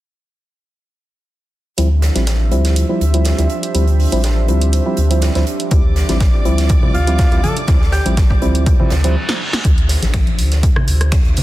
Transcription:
1.78 sub bass D2, synth stab F3 G3 C4 E4, analog synth pad F3 D4 G4 C5 E5, closed hi-hat
2.02 snare, closed hi-hat
2.15 sub bass A1, synth stab F3 G3 C4 E4, snare, closed hi-hat
2.27 snare, closed hi-hat
2.51 sub bass D2, synth stab F3 G3 C4 E4, closed hi-hat
2.65 snare, closed hi-hat
2.76 closed hi-hat
2.89 synth stab F3 G3 C4 E4
3.01 sub bass D2, closed hi-hat
3.14 synth stab F3 G3 C4 E4, closed hi-hat
3.25 snare, closed hi-hat
3.38 sub bass D2, synth stab F3 G3 C4 E4, closed hi-hat
3.50 closed hi-hat
3.63 closed hi-hat
3.74 sub bass D2, synth stab F3 G3 C4 E4, closed hi-hat
3.87 closed hi-hat
4.00 open hi-hat
4.12 sub bass A1, synth stab F3 G3 C4 E4, closed hi-hat
4.24 snare, closed hi-hat
4.48 sub bass D2, synth stab F3 G3 C4 E4, closed hi-hat
4.61 closed hi-hat
4.73 closed hi-hat
4.86 synth stab F3 G3 C4 E4
4.97 sub bass D2, closed hi-hat
5.11 synth stab F3 G3 C4 E4, closed hi-hat
5.22 snare, closed hi-hat
5.35 sub bass D2, synth stab F3 G3 C4 E4, snare, closed hi-hat
5.47 closed hi-hat
5.60 closed hi-hat
5.71 sub bass D2, synth stab F3 G3 C4 E4, violin section D5 D6, kick, closed hi-hat
5.96 snare, closed hi-hat
6.09 sub bass A1, synth stab F3 G3 C4 E4, snare, closed hi-hat, high conga
6.20 kick, snare, closed hi-hat
6.45 sub bass D2, synth stab F3 G3 C4 E4, closed hi-hat
6.58 snare, closed hi-hat
6.69 kick, closed hi-hat
6.82 synth stab F3 G3 C4 E4, high conga, low conga
6.94 sub bass D2, alto saxophone F4, closed hi-hat
7.07 synth stab F3 G3 C4 E4, closed hi-hat
7.18 kick, snare, closed hi-hat
7.31 sub bass D2, synth stab F3 G3 C4 E4, closed hi-hat
7.43 alto saxophone A4, closed hi-hat, high conga, low conga
7.57 closed hi-hat
7.68 sub bass D2, synth stab F3 G3 C4 E4, kick, snare, closed hi-hat
7.82 snare
7.92 alto saxophone G4, snare, closed hi-hat
8.05 sub bass A1, synth stab F3 G3 C4 E4, closed hi-hat, high conga
8.17 kick, snare, closed hi-hat
8.30 kick
8.42 sub bass D2, synth stab F3 G3 C4 E4, closed hi-hat
8.55 closed hi-hat
8.66 kick, closed hi-hat, reverse cymbal
8.79 synth stab F3 G3 C4 E4, high conga, low conga
8.90 sub bass D2, snare, closed hi-hat
9.04 synth stab F3 G3 C4 E4, closed hi-hat
9.29 snare
9.53 snare
9.65 sub bass D2, analog synth pad D4 F4 G4 C5 E5, kick, closed hi-hat
9.78 closed hi-hat
9.89 snare, closed hi-hat, open hi-hat
10.02 sub bass A1, snare, closed hi-hat, high conga
10.14 finger snap, kick, snare, closed hi-hat, high conga
10.27 closed hi-hat, high conga
10.39 sub bass D2, closed hi-hat, open hi-hat
10.52 snare, closed hi-hat
10.63 kick, closed hi-hat
10.76 cross-stick, low conga
10.88 sub bass D2, closed hi-hat, open hi-hat
11.01 cross-stick, closed hi-hat
11.12 finger snap, kick, snare, closed hi-hat
11.25 sub bass D2, closed hi-hat
11.37 closed hi-hat, open hi-hat, low conga

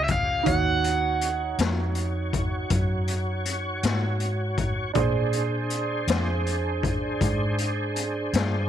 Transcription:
Already playing: fingered electric bass C#2, tonewheel organ C#4 F4 G4, grand piano F4 G4 C#5
0.04 overdriven electric guitar E5, closed hi-hat
0.09 overdriven electric guitar F5, kick
0.43 fingered electric bass D#2, grand piano D#4 F#4 C#5, tonewheel organ F#4, kick, closed hi-hat
0.47 tonewheel organ C#5, overdriven electric guitar F#5
0.84 closed hi-hat
1.21 closed hi-hat
1.58 fingered electric bass F2, snare, closed hi-hat
1.95 closed hi-hat
2.33 kick, closed hi-hat
2.70 fingered electric bass F#2, kick, closed hi-hat
3.08 closed hi-hat
3.45 closed hi-hat
3.83 fingered electric bass G#2, snare, closed hi-hat
4.20 closed hi-hat
4.58 kick, closed hi-hat
4.94 fingered electric bass A#2, grand piano D4 G#4, tonewheel organ D4 G#4 C5, kick, closed hi-hat
4.98 grand piano C5
5.33 closed hi-hat
5.70 closed hi-hat
6.07 fingered electric bass F2, snare, closed hi-hat
6.46 closed hi-hat
6.83 kick, closed hi-hat
7.21 fingered electric bass G#2, kick, closed hi-hat
7.58 closed hi-hat
7.96 closed hi-hat
8.33 fingered electric bass G2, snare, closed hi-hat

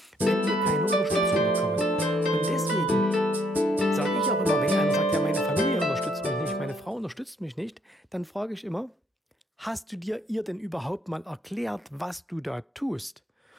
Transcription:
0.20 nylon-string guitar G3 B3 E4 A4, flute section A5, shaker
0.26 harp A4
0.43 harp B4, flute section B5, shaker
0.65 nylon-string guitar B3 E4 A4, shaker
0.88 flute section D6, shaker
0.92 harp D5
1.10 nylon-string guitar F3 A3 E4 G4, flute section D6, shaker
1.15 harp D5
1.32 nylon-string guitar A3 E4 G4, harp C5, flute section C6, shaker
1.55 shaker
1.78 nylon-string guitar A3 D4 A4, harp A4, flute section A5, shaker
1.98 nylon-string guitar E3, harp C5, flute section C6, shaker
2.22 harp C5, flute section C6, shaker
2.44 shaker
2.66 harp B4, flute section B5, shaker
2.89 nylon-string guitar G3 B3 E4 A4, shaker
3.11 harp A4, flute section A5, shaker
3.34 shaker
3.56 nylon-string guitar D4 E4 A4, shaker
3.78 nylon-string guitar G3, harp A4, flute section A5, shaker
3.99 tine electric piano B4, flute section B5, shaker
4.05 harp B4
4.16 tine electric piano D5
4.23 shaker
4.32 tine electric piano E5
4.45 nylon-string guitar D4 E4 A4, flute section D6, shaker
4.49 harp D5
4.68 nylon-string guitar G3, harp D5, flute section D6, shaker
4.89 flute section C6, shaker
4.93 harp C5
5.12 nylon-string guitar D4 E4 A4, shaker
5.33 flute section A5, shaker
5.37 harp A4
5.56 nylon-string guitar F3 A3 E4 G4, harp C5, flute section C6, shaker
5.77 flute section E6, shaker
5.81 harp E5
6.01 shaker
6.22 nylon-string guitar B3 F#4 A4, harp D5, flute section D6, shaker
6.45 nylon-string guitar G3, shaker
6.66 flute section G5, shaker
6.71 harp G4
6.90 nylon-string guitar B3 F#4 A4, shaker
7.13 shaker

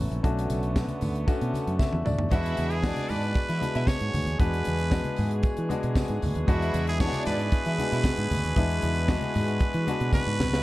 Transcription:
Already playing: french horn section F#3 A3 C#4, grand piano B3 C#4 E4 F#4
0.11 fingered electric bass A#1, closed hi-hat
0.23 fingered electric bass B1, french horn section D3 B3, grand piano A3 C#4 D4 F#4, kick, closed hi-hat, muted conga
0.37 closed hi-hat, muted conga
0.50 fingered electric bass B1, closed hi-hat, tambourine, high conga
0.63 closed hi-hat
0.76 kick, snare, tambourine, muted conga
0.88 closed hi-hat, muted conga, high conga
1.01 fingered electric bass D2, open hi-hat, tambourine, low conga
1.15 closed hi-hat
1.26 grand piano A3 C#4 D4 F#4, kick, closed hi-hat, tambourine, muted conga
1.41 fingered electric bass B2, closed hi-hat
1.54 closed hi-hat, tambourine, high conga
1.67 fingered electric bass F#2, closed hi-hat
1.79 grand piano E5, kick, snare, tambourine, muted conga, high conga
1.93 fingered electric bass E2, high tom
2.05 fingered electric bass D2, grand piano D5, mid tom, tambourine, high conga, low conga
2.19 fingered electric bass D#2, floor tom
2.31 fingered electric bass E2, french horn section E3 D4 F#4 G#4, grand piano G#3 B3 D4 F#4, string section E4 E5, muted trumpet F#4, kick, closed hi-hat, tambourine, low conga
2.46 closed hi-hat
2.57 fingered electric bass E2, closed hi-hat, tambourine, high conga
2.70 muted trumpet G#4, closed hi-hat
2.82 grand piano G#3 B3 D4 F#4, string section D4 D5, kick, snare, tambourine, muted conga
2.96 snare, closed hi-hat, muted conga, high conga
3.09 fingered electric bass G#2, muted trumpet B4, open hi-hat, tambourine, low conga
3.23 closed hi-hat
3.35 kick, closed hi-hat, tambourine, muted conga
3.48 fingered electric bass E3, string section E4 E5, closed hi-hat
3.60 grand piano G#3 B3 D4 F#4, closed hi-hat, tambourine, high conga
3.75 fingered electric bass B2, string section E4 E5, closed hi-hat
3.87 muted trumpet C#5, kick, snare, tambourine, muted conga, high conga
4.00 fingered electric bass G#2, closed hi-hat, muted conga
4.14 fingered electric bass D2, open hi-hat, tambourine, high conga, low conga
4.27 fingered electric bass D#2, closed hi-hat
4.38 fingered electric bass E2, grand piano G#3 B3 D4 F#4, muted trumpet B4, kick, closed hi-hat, tambourine, muted conga, low conga
4.54 closed hi-hat
4.65 fingered electric bass E2, closed hi-hat, tambourine, high conga
4.78 closed hi-hat
4.90 grand piano G#3 B3 D4 F#4, kick, snare, tambourine, muted conga
5.04 closed hi-hat, muted conga, high conga
5.16 fingered electric bass G#2, open hi-hat, tambourine, low conga
5.31 closed hi-hat
5.43 kick, closed hi-hat, tambourine, muted conga
5.57 fingered electric bass E3, closed hi-hat
5.69 grand piano G#3 B3 D4 F#4, closed hi-hat, tambourine, high conga
5.83 fingered electric bass B2, closed hi-hat
5.96 kick, snare, tambourine, muted conga, high conga
6.08 fingered electric bass G#2, closed hi-hat, muted conga
6.22 fingered electric bass D2, open hi-hat, tambourine, high conga, low conga
6.35 fingered electric bass D#2, closed hi-hat
6.47 fingered electric bass E2, grand piano G#3 B3 D4 F#4, string section E4 E5, muted trumpet F#4, kick, closed hi-hat, tambourine, muted conga, low conga
6.62 closed hi-hat, muted conga
6.74 fingered electric bass E2, closed hi-hat, tambourine, high conga
6.87 muted trumpet G#4, closed hi-hat
7.00 grand piano G#3 B3 D4 E4, string section D4 D5, muted trumpet C#5, kick, snare, tambourine
7.07 grand piano F#4
7.12 snare, closed hi-hat, muted conga, high conga
7.25 fingered electric bass G#2, muted trumpet B4, open hi-hat, tambourine, low conga
7.40 closed hi-hat
7.52 muted fingered electric bass stroke, kick, closed hi-hat, tambourine
7.65 fingered electric bass E3, string section E4 E5, closed hi-hat, muted conga
7.78 grand piano G#3 B3 D4 F#4, closed hi-hat, tambourine, high conga
7.92 fingered electric bass B2, string section E4 E5, closed hi-hat
8.04 kick, snare, tambourine, muted conga, high conga
8.16 fingered electric bass G#2, closed hi-hat
8.31 fingered electric bass D2, open hi-hat, tambourine, high conga, low conga
8.44 fingered electric bass D#2, closed hi-hat
8.56 fingered electric bass E2, grand piano G#3 B3 D4 E4, kick, closed hi-hat, tambourine, low conga
8.71 closed hi-hat
8.82 fingered electric bass E2, closed hi-hat, tambourine, high conga
8.95 closed hi-hat
9.08 grand piano G#3 B3 D4 F#4, kick, snare, tambourine
9.21 snare, closed hi-hat, muted conga, high conga
9.34 fingered electric bass G#2, open hi-hat, tambourine, low conga
9.48 closed hi-hat
9.60 kick, closed hi-hat, tambourine, muted conga
9.74 fingered electric bass E3, closed hi-hat, muted conga
9.86 grand piano G#3 B3 D4 F#4, closed hi-hat, tambourine, high conga
10.00 fingered electric bass B2, closed hi-hat
10.13 muted trumpet B4, kick, snare, tambourine, muted conga, high conga
10.27 fingered electric bass G#2
10.40 fingered electric bass C2, snare, tambourine, high conga, low conga
10.53 fingered electric bass C#2, snare

